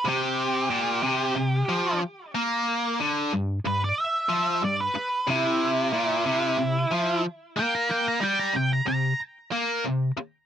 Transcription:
<<
  \new Staff \with { instrumentName = "Lead electric guitar" } { \time 4/4 \key c \major \tempo 4 = 92 g'2. r4 | r4. b'16 d''16 e''4 d''16 b'8. | e'2. r8 g''16 bes''16 | g''16 bes''16 g''16 bes''16 g''16 bes''16 bes''8 r2 | }
  \new Staff \with { instrumentName = "Distorted electric guitar" } { \clef bass \time 4/4 \key c \major c4 bes,8 c8 c8 f8 r8 bes8~ | bes8 d8 g,8 g,8 r8 f8 g,8 r8 | c4 bes,8 c8 c8 f8 r8 bes8~ | bes8 g8 c8 c8 r8 bes8 c8 r8 | }
>>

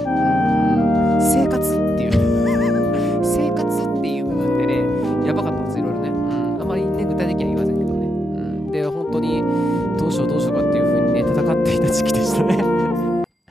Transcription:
<<
  \new Staff \with { instrumentName = "Flugelhorn" } { \time 3/4 \key ees \major \tempo 4 = 83 g''4 f''4 ees''4 | d''4. c''8 bes'8 r8 | b'4 g'4 f'4 | ees'2 r8 g'8 |
\key bes \major bes'4. c''8 d''4 | c''4. bes'8 bes'8 f'8 | }
  \new Staff \with { instrumentName = "French horn section" } { \time 3/4 \key ees \major ees'2. | f'2. | dis'2 d'4 | bes2~ bes8 r8 |
\key bes \major d'4 d'2 | f'8 f'2~ f'8 | }
  \new Staff \with { instrumentName = "Euphonium" } { \time 3/4 \key ees \major c'8 bes4. g8 bes8~ | bes4 d'8 f'8 d'8 des'8~ | des'4 ces'8 ees'8 d'8 r8 | g'4 g'8 f'8 ees'8 g'8 |
\key bes \major bes8 c'8 bes4 a8 bes8~ | bes4 a4 bes4 | }
  \new Staff \with { instrumentName = "Euphonium" } { \clef bass \time 3/4 \key ees \major g2. | aes2. | fis4 ces'4 aes8 r8 | g2~ g8 r8 |
\key bes \major f4 g8 f8 f4 | f4 a8 g8 f4 | }
  \new Staff \with { instrumentName = "Tuba" } { \clef bass \time 3/4 \key ees \major ees,2. | bes,,2~ bes,,8 r8 | b,,4 aes,,4 bes,,4 | ees,2~ ees,8 r8 |
\key bes \major bes,,2 c,4 | d,2. | }
>>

